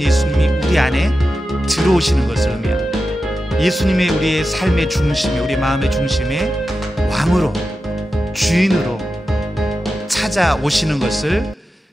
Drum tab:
HH |xxxxxxxxxxxxxxxx|xxxxxxxxxxxxxxxx|xxxxxxxxxxxxxxox|xxxxxxxxxxxxxxxx|
CP |------------x---|------------x---|------------x-xx|----------------|
SD |----o-------o---|----o-------o---|----o-----------|----o-------o---|
BD |o-o-----o-----o-|o-o-----o-o-----|o-o-----o-o-----|o-o-----o-o-----|

HH |xxxxxxxxxxxxxxxx|
CP |----------------|
SD |----o-------o---|
BD |o-o-----o-----o-|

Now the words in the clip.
예수님이 우리 안에 들어오시는 것을 의미합니다. 예수님의 우리의 삶의 중심에 우리 마음의 중심에 왕으로 주인으로 어, 찾아오시는 것을